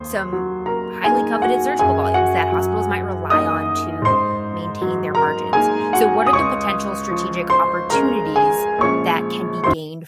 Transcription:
Already playing: D#2 C5 C6
0.32 F#3
0.66 A#4 A#5
1.04 A#3 D#4 G#4 G#5
1.42 F#4 F#5
1.79 F#2 G#4 G#5
2.14 F#4 F#5
2.52 F#3
3.30 A#3 D#4 D#5 D#6
4.02 G#2 C6
4.06 C5
4.81 F#3
5.15 A#4 A#5
5.53 A#3 D#4 G#4 G#5
5.93 F#4 F#5
6.27 D#6
6.33 C#2 C#5 C#6
7.11 F3
7.50 C5 C6
7.90 G#3 C#4 A#4 A#5
8.36 G#4 G#5
8.78 A#1 C#5 C#6
8.83 F3 G#3 C#4
9.64 F#2 D#3 F#3 D#4 C5 C6

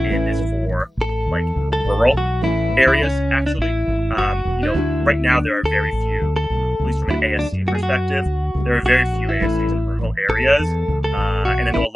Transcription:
Already playing: C#4 E4
0.10 A1 A2 E3 A3 C#4 E4
0.38 A2 E3
0.66 A2 E3
0.97 A1
1.01 A4
1.26 E2
1.54 C#2 A2 E3
1.73 A4
1.83 A1 A2 E3
2.13 B1 A2 E3
2.17 F#4
2.42 A1 A2 E3 A3 C#4 E4
2.70 A2 E3
2.86 C#2 E4
2.99 A2 E3
3.03 C#4
3.46 D4
3.58 A1 E4
3.86 G#1 A2 E3
4.16 F#1 A2 E3 F#4
4.45 E1 A2 E3
4.63 E4
4.74 D2 D3 A3 D4 F#4
5.02 D3 A3
5.31 D3 A3 D4
5.63 D2 A4
5.92 A1
6.19 D2 D3 A3
6.36 A4
6.50 B1 D3 A3
6.79 C#2 D3 A3
7.08 D2 D3 A3 D4 E4 F#4
7.38 D3 A3 D4
7.52 F#2
7.66 D3 A3 F#4
7.75 G#4
7.83 F#4
8.25 D2
8.54 C#2 D3 A3
8.83 B1 D3 A3 F#4
9.12 A1 D3 A3
9.29 E4
9.40 A1 A2 E3 A3 C#4 E4
9.69 A2 E3
9.99 A2 E3
10.29 A1 A4
10.59 E2
10.87 C#2 A2 E3
11.04 A4
11.15 A1 A2 E3
11.45 B1 A2 E3 F#4
11.72 A1 A2 E3 A3 C#4 E4

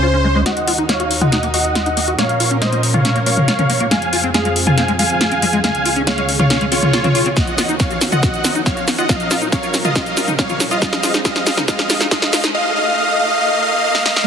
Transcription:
Already playing: C#2 C#3 C#4 G#4 C5
0.03 F4
0.14 C#4
0.24 G#3
0.35 G#3
0.46 D#2 D#3 D#4 F#4 D#5 F#5, snare, closed hi-hat, riser
0.57 closed hi-hat
0.67 F4, open hi-hat
0.78 D#4, closed hi-hat
0.89 A#3 C#5 F5, snare, closed hi-hat
1.00 F#4, closed hi-hat
1.11 open hi-hat
1.21 F4 D#5 F#5, closed hi-hat, mid tom
1.32 D#4, snare, closed hi-hat
1.43 A#3, closed hi-hat
1.54 F#4 D#5 F#5, open hi-hat
1.65 closed hi-hat
1.75 F4, snare, closed hi-hat
1.86 D#4, closed hi-hat
1.97 A#3, open hi-hat
2.08 F#4, closed hi-hat
2.18 A#2 F3 A#3 C#4 A#4 C#5 F5, snare, closed hi-hat
2.29 closed hi-hat
2.40 F4, open hi-hat
2.51 C#4, closed hi-hat
2.62 A#3 C5 D#5, snare, closed hi-hat
2.72 A#3, closed hi-hat
2.83 open hi-hat
2.94 F4 C#5 F5, closed hi-hat, mid tom
3.05 C#4, snare, closed hi-hat
3.16 A#3, closed hi-hat
3.26 A#3 C#5 F5, open hi-hat
3.37 mid tom
3.48 F4, snare, closed hi-hat
3.59 C#4, closed hi-hat, mid tom
3.70 A#3, open hi-hat
3.80 A#3, closed hi-hat
3.91 F2 F3 G#3 C4 G#4 F5 G#5, snare, closed hi-hat
4.02 closed hi-hat
4.13 F4, open hi-hat
4.23 C4, closed hi-hat
4.34 G#3 G#4 F5, snare, closed hi-hat
4.45 G#3, closed hi-hat
4.56 open hi-hat
4.67 F4 F5 G#5, closed hi-hat, mid tom
4.77 C4, snare, closed hi-hat
4.88 G#3, closed hi-hat
4.99 G#3 F5 G#5, open hi-hat
5.10 closed hi-hat
5.21 F4, snare, closed hi-hat
5.31 C4, closed hi-hat
5.42 G#3, open hi-hat
5.53 G#3, closed hi-hat
5.64 C#2 C#3 G#3 C#4 F5 G#5, snare, closed hi-hat
5.75 closed hi-hat
5.85 F4, open hi-hat
5.96 C#4, closed hi-hat
6.07 G#3 C#5 F5, snare, closed hi-hat
6.18 G#3, closed hi-hat
6.29 open hi-hat
6.39 F4 C#5 F5, mid tom
6.50 C#4, snare, closed hi-hat
6.61 G#3, closed hi-hat
6.72 C4 F4 C#5, open hi-hat
6.83 closed hi-hat, mid tom
6.93 F4, snare, closed hi-hat
7.04 C4, closed hi-hat, mid tom
7.15 F4, open hi-hat
7.26 C4, closed hi-hat
7.37 D#2 D#3 F#4 D#5 F#5, kick, snare, closed hi-hat, shaker
7.47 closed hi-hat, shaker
7.58 F4, snare, open hi-hat, shaker
7.69 D#4, closed hi-hat, shaker
7.80 A#3 C#5 F5, kick, snare, closed hi-hat, shaker
7.91 F#4, closed hi-hat, shaker
8.01 snare, open hi-hat, shaker
8.12 F4 D#5 F#5, closed hi-hat, mid tom, shaker
8.23 F#4, kick, snare, closed hi-hat, shaker
8.34 closed hi-hat, shaker
8.44 F4, snare, open hi-hat, shaker
8.55 D#4, closed hi-hat, shaker
8.66 A#3 C#5 F5, kick, snare, closed hi-hat, shaker
8.77 F#4, closed hi-hat, shaker
8.88 snare, open hi-hat, shaker
8.98 F4 D#5 F#5, closed hi-hat, shaker
9.09 A#2 F3 C#4 F4 A#4 F5, kick, snare, closed hi-hat, shaker
9.20 closed hi-hat, shaker
9.31 F4, snare, open hi-hat, shaker
9.42 D#4, closed hi-hat, shaker
9.52 A#3 C#5 F5, kick, snare, closed hi-hat, shaker
9.63 F4, closed hi-hat, shaker
9.74 snare, open hi-hat, shaker
9.85 F4 D#5 F5, mid tom, shaker
9.96 F4 D#5 F5, kick, snare, closed hi-hat, shaker
10.06 closed hi-hat, shaker
10.17 F4, snare, open hi-hat, shaker
10.28 D#4, closed hi-hat, mid tom, shaker
10.39 A#3 C#5 F5, kick, snare, closed hi-hat, shaker
10.49 F4, closed hi-hat, mid tom, shaker
10.60 snare, open hi-hat, shaker
10.71 F4 D#5 F5, closed hi-hat, shaker
10.82 F2 C4 F4 G#4 D#5 F5, kick, snare, closed hi-hat, shaker
10.93 snare, closed hi-hat, shaker
11.03 F4, snare, open hi-hat, shaker
11.14 D#4, snare, closed hi-hat, shaker
11.25 F4 D#5 F5, kick, snare, closed hi-hat, shaker
11.36 snare, closed hi-hat, shaker
11.47 F4, snare, open hi-hat, shaker
11.57 D#4, snare, closed hi-hat, mid tom, shaker
11.68 F4 D#5 F5, kick, snare, closed hi-hat, shaker
11.79 snare, closed hi-hat, shaker
11.90 F4, snare, open hi-hat, shaker
12.01 D#4, snare, closed hi-hat, shaker
12.11 F4 D#5 F5, kick, snare, closed hi-hat, shaker
12.22 snare, closed hi-hat, shaker
12.33 F4, snare, open hi-hat, shaker
12.44 D#4, snare, closed hi-hat, shaker
12.55 D#5 F5
12.76 D#5 F5
12.98 D#5 F5
13.19 D#5 F5
13.41 D#5 F5
13.62 D#5 F5
13.84 D#5 F5
13.95 snare
14.06 D#5 F5, snare
14.16 snare

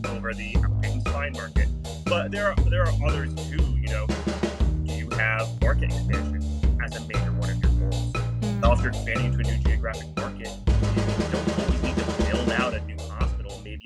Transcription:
0.04 G1, cross-stick, closed hi-hat
0.32 open hi-hat
0.55 G#1, kick, closed hi-hat
0.83 closed hi-hat
1.05 D#2, cross-stick, closed hi-hat
1.34 closed hi-hat
1.56 D#2, kick, closed hi-hat
1.84 closed hi-hat
2.06 G1, cross-stick, closed hi-hat
2.35 closed hi-hat
2.57 G#1, kick, closed hi-hat
2.85 closed hi-hat
3.08 D#2, cross-stick, closed hi-hat
3.37 closed hi-hat
3.59 C2, kick, closed hi-hat
3.87 closed hi-hat
4.09 D2, snare
4.27 snare
4.43 snare
4.60 D#2, kick, closed hi-hat
4.88 closed hi-hat
5.11 A#1, cross-stick, closed hi-hat
5.39 closed hi-hat
5.62 A#1, kick, closed hi-hat
5.90 closed hi-hat
6.12 D2, cross-stick, closed hi-hat
6.41 open hi-hat
6.63 D#2, kick, closed hi-hat
6.91 closed hi-hat
7.13 A#1, cross-stick, closed hi-hat
7.42 closed hi-hat
7.64 A#1, kick, closed hi-hat
7.92 closed hi-hat
8.15 A#1, cross-stick, closed hi-hat
8.42 closed hi-hat
8.65 G#1, kick, closed hi-hat
8.79 cross-stick
8.93 closed hi-hat
9.15 C2, cross-stick, closed hi-hat
9.44 closed hi-hat
9.65 D#2, kick, closed hi-hat
9.93 closed hi-hat
10.17 G1, cross-stick, closed hi-hat
10.44 closed hi-hat
10.67 G#1, kick, snare
10.82 snare
10.96 snare
11.08 snare
11.18 D#2, snare
11.33 snare
11.47 snare
11.58 snare
11.68 D#2, kick, snare
11.83 snare
11.97 snare
12.08 snare
12.19 D2, snare
12.33 snare
12.47 snare
12.58 snare
12.72 D#2
12.98 closed hi-hat
13.21 A#1, kick, cross-stick
13.49 closed hi-hat
13.72 D2

